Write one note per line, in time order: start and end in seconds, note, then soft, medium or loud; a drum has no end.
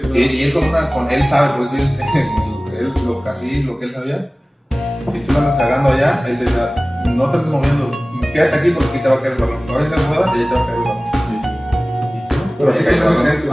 0.00 0.54 C#2 medium
0.00 0.61 C#3 medium
0.00 0.62 C#3 medium
0.00 0.61 F3 medium
0.00 0.62 G#3 medium
0.00 0.33 C#4 medium
0.00 0.62 D#4 medium
0.00 1.20 F4 medium
0.00 kick medium
0.00 floor tom loud
0.04 0.62 G#4 medium
0.33 0.91 D#4 medium
0.62 1.12 C#2 medium
0.62 1.21 C#3 medium
0.62 1.78 F3 medium
0.62 1.19 F3 medium
0.62 1.20 G#3 medium
0.62 1.50 G#3 medium
0.62 1.20 D#4 medium
0.62 1.21 G#4 medium
0.62 0.89 D#5 medium
0.62 kick loud
0.62 snare loud
0.62 tambourine medium
0.92 2.35 D#4 medium
0.92 1.19 F#5 medium
1.20 2.34 G#2 medium
1.20 1.80 C#3 medium
1.20 1.50 F3 medium
1.20 1.50 G#3 medium
1.20 1.49 D#4 medium
1.20 1.79 F4 medium
1.20 1.48 G#4 medium
1.20 2.01 G#5 medium
1.20 kick loud
1.20 floor tom medium
1.49 1.79 G#3 soft
1.49 2.38 G#3 medium
1.49 1.79 D#4 soft
1.49 1.79 G#4 medium
1.49 floor tom medium
1.79 2.29 G#1 medium
1.79 2.08 C#3 medium
1.79 2.08 F3 medium
1.79 2.34 F3 medium
1.79 2.09 G#3 medium
1.79 2.08 D#4 medium
1.79 2.38 F4 medium
1.79 2.07 G#4 medium
1.79 kick medium
1.79 snare loud
1.79 tambourine medium
2.02 2.07 G#5 medium
2.08 2.38 G#3 soft
2.08 2.38 D#4 soft
2.08 2.38 G#4 soft
2.08 4.09 A#5 medium
2.08 floor tom medium
2.37 2.88 F#2 medium
2.37 2.94 F#2 medium
2.37 3.51 F#2 medium
2.37 2.95 C#3 medium
2.37 2.95 F#3 medium
2.37 2.95 A#3 medium
2.37 2.96 C#4 medium
2.37 2.96 F#4 medium
2.37 kick loud
2.37 floor tom medium
2.67 3.26 C#4 medium
2.67 floor tom medium
2.95 3.54 F#2 medium
2.95 3.46 F#2 medium
2.95 3.54 C#3 medium
2.95 3.55 F#3 medium
2.95 3.51 F#3 medium
2.95 3.55 A#3 medium
2.95 3.52 A#3 medium
2.95 3.55 C#4 medium
2.95 3.55 F#4 medium
2.95 kick loud
2.95 snare medium
2.95 tambourine loud
3.25 3.52 C#4 medium
3.25 floor tom medium
3.54 kick medium
3.54 crash medium
4.70 5.22 A#1 medium
4.70 7.01 A#1 medium
4.70 5.00 A#2 medium
4.70 7.01 A#2 medium
4.70 5.12 F3 loud
4.70 9.35 F3 medium
4.70 5.01 F3 medium
4.70 5.12 A#3 loud
4.70 5.01 A#3 medium
4.70 11.68 C#4 medium
4.70 5.12 C#4 medium
4.70 5.00 C#4 medium
4.70 4.98 F4 medium
4.70 7.02 A#4 medium
4.70 5.13 A#4 loud
4.70 kick loud
4.70 floor tom medium
4.70 crash loud
5.00 5.29 A#3 soft
5.00 5.29 C#4 soft
5.00 5.29 F4 soft
5.00 floor tom medium
5.29 5.80 A#1 medium
5.29 5.88 A#2 medium
5.29 5.70 F3 medium
5.29 5.86 F3 medium
5.29 5.70 A#3 medium
5.29 5.88 A#3 medium
5.29 5.71 C#4 medium
5.29 5.89 C#4 medium
5.29 5.88 F4 medium
5.29 5.71 A#4 medium
5.29 kick loud
5.29 snare loud
5.29 clap loud
5.29 floor tom medium
5.29 tambourine medium
5.59 6.77 G#5 loud
5.59 floor tom medium
5.87 6.38 A#1 medium
5.87 6.28 F3 medium
5.87 6.17 F3 medium
5.87 6.29 A#3 medium
5.87 6.18 A#3 medium
5.87 6.29 C#4 medium
5.87 6.17 C#4 medium
5.87 6.16 F4 medium
5.87 6.29 A#4 medium
5.87 kick loud
5.87 floor tom medium
6.17 6.46 A#3 soft
6.17 6.46 C#4 medium
6.17 6.46 F4 medium
6.17 floor tom medium
6.46 6.59 A#1 loud
6.46 6.76 A#2 medium
6.46 6.87 F3 medium
6.46 6.76 F3 medium
6.46 6.87 A#3 medium
6.46 6.76 A#3 medium
6.46 6.88 C#4 medium
6.46 6.75 C#4 medium
6.46 6.74 F4 loud
6.46 6.88 A#4 medium
6.46 kick loud
6.46 snare loud
6.46 clap medium
6.46 floor tom medium
6.46 tambourine medium
6.75 7.01 F2 medium
6.75 7.03 A#3 soft
6.75 7.04 C#4 soft
6.75 7.04 F4 medium
6.75 7.04 F#5 medium
6.75 floor tom medium
7.04 9.35 A#1 medium
7.04 7.34 A#2 medium
7.04 7.55 A#2 medium
7.04 9.35 A#2 medium
7.04 7.34 F3 medium
7.04 7.46 F3 medium
7.04 7.34 A#3 medium
7.04 7.46 A#3 medium
7.04 7.33 C#4 medium
7.04 7.46 C#4 medium
7.04 7.32 F4 medium
7.04 7.46 A#4 loud
7.04 9.36 C#5 medium
7.04 7.61 F5 medium
7.04 kick loud
7.04 floor tom medium
7.34 7.62 A#3 soft
7.34 7.62 C#4 soft
7.34 7.63 F4 soft
7.34 floor tom medium
7.63 8.22 A#2 medium
7.63 8.14 A#2 medium
7.63 8.04 F3 medium
7.63 8.20 F3 medium
7.63 8.04 A#3 medium
7.63 8.21 A#3 medium
7.63 8.22 C#4 medium
7.63 8.04 C#4 medium
7.63 8.21 F4 medium
7.63 8.05 A#4 medium
7.63 kick loud
7.63 snare loud
7.63 clap medium
7.63 floor tom medium
7.63 tambourine medium
7.93 8.23 C#5 medium
7.93 floor tom medium
8.21 8.72 F2 medium
8.21 8.51 F3 medium
8.21 8.62 F3 medium
8.21 8.50 A#3 medium
8.21 8.63 A#3 medium
8.21 8.50 C#4 medium
8.21 8.63 C#4 medium
8.21 8.49 F4 medium
8.21 8.63 A#4 medium
8.21 8.43 D#5 loud
8.21 kick loud
8.21 floor tom medium
8.45 8.52 D#5 medium
8.50 8.79 A#3 soft
8.50 8.79 C#4 medium
8.50 8.79 F4 medium
8.50 9.06 C#5 medium
8.50 floor tom medium
8.79 9.09 A#2 medium
8.79 9.31 A#2 loud
8.79 9.21 F3 medium
8.79 9.09 F3 medium
8.79 9.10 A#3 medium
8.79 9.21 A#3 medium
8.79 9.08 C#4 medium
8.79 9.21 C#4 medium
8.79 9.07 F4 medium
8.79 9.22 A#4 medium
8.79 kick loud
8.79 snare loud
8.79 clap loud
8.79 floor tom medium
8.79 tambourine medium
9.09 9.38 A#3 soft
9.09 9.38 C#4 medium
9.09 9.38 F4 medium
9.09 floor tom medium
9.38 9.89 A#1 medium
9.38 11.69 A#1 medium
9.38 9.68 A#2 medium
9.38 11.69 A#2 medium
9.38 9.79 F#3 loud
9.38 9.68 F#3 loud
9.38 13.47 F#3 medium
9.38 9.80 A#3 loud
9.38 9.68 A#3 medium
9.38 9.80 C#4 loud
9.38 9.67 C#4 loud
9.38 9.66 F#4 medium
9.38 13.47 A#4 medium
9.38 9.80 A#4 loud
9.38 kick loud
9.38 floor tom medium
9.67 9.95 A#3 soft
9.67 9.96 C#4 soft
9.67 9.96 F#4 medium
9.67 10.27 C#5 medium
9.67 floor tom medium
9.96 10.48 A#1 medium
9.96 10.55 A#2 medium
9.96 10.54 F#3 medium
9.96 10.38 F#3 medium
9.96 10.55 A#3 medium
9.96 10.38 A#3 medium
9.96 10.55 C#4 medium
9.96 10.39 C#4 medium
9.96 10.56 F#4 medium
9.96 10.39 A#4 medium
9.96 kick loud
9.96 snare loud
9.96 clap loud
9.96 floor tom medium
9.96 tambourine loud
10.26 10.55 A#5 loud
10.26 floor tom medium
10.54 11.06 A#1 loud
10.54 10.84 F#3 medium
10.54 10.96 F#3 medium
10.54 10.85 A#3 medium
10.54 10.97 A#3 medium
10.54 10.84 C#4 medium
10.54 10.97 C#4 medium
10.54 10.83 F#4 medium
10.54 10.97 A#4 medium
10.54 10.83 A#5 loud
10.54 kick loud
10.54 floor tom medium
10.84 11.13 A#3 soft
10.84 11.13 C#4 medium
10.84 11.13 F#4 medium
10.84 11.44 G#5 medium
10.84 floor tom medium
11.13 11.27 A#1 loud
11.13 11.43 A#2 medium
11.13 11.55 F#3 medium
11.13 11.43 F#3 medium
11.13 11.43 A#3 medium
11.13 11.55 A#3 medium
11.13 11.42 C#4 medium
11.13 11.55 C#4 medium
11.13 11.41 F#4 medium
11.13 11.56 A#4 medium
11.13 kick loud
11.13 snare loud
11.13 clap medium
11.13 floor tom medium
11.13 tambourine medium
11.42 11.68 C#2 medium
11.42 11.71 A#3 soft
11.42 11.72 C#4 soft
11.42 11.72 F#4 medium
11.42 11.72 F#5 medium
11.42 floor tom medium
11.72 13.47 A#1 medium
11.72 12.02 A#2 medium
11.72 12.23 A#2 loud
11.72 13.47 A#2 medium
11.72 12.02 F#3 medium
11.72 12.14 F#3 medium
11.72 12.02 A#3 medium
11.72 12.14 A#3 medium
11.72 12.01 C#4 medium
11.72 12.14 C#4 medium
11.72 13.47 D#4 medium
11.72 12.00 F#4 medium
11.72 12.15 A#4 loud
11.72 12.28 F#5 medium
11.72 kick loud
11.72 floor tom medium
12.01 12.30 A#3 soft
12.01 12.30 C#4 medium
12.01 12.31 F#4 medium
12.01 floor tom medium
12.30 12.89 A#2 medium
12.30 12.81 A#2 medium
12.30 12.72 F#3 medium
12.30 12.88 F#3 medium
12.30 12.72 A#3 medium
12.30 12.88 A#3 medium
12.30 12.89 C#4 medium
12.30 12.72 C#4 medium
12.30 12.90 F#4 medium
12.30 12.73 A#4 medium
12.30 kick loud
12.30 snare loud
12.30 clap loud
12.30 floor tom medium
12.30 tambourine medium
12.60 floor tom medium
12.88 13.40 C#2 medium
12.88 13.18 F#3 medium
12.88 13.30 F#3 medium
12.88 13.19 A#3 medium
12.88 13.30 A#3 medium
12.88 13.18 C#4 medium
12.88 13.31 C#4 medium
12.88 13.17 F#4 medium
12.88 13.31 A#4 medium
12.88 kick loud
12.88 floor tom medium
13.18 13.47 A#3 soft
13.18 13.47 C#4 medium
13.18 13.47 F#4 medium
13.18 floor tom medium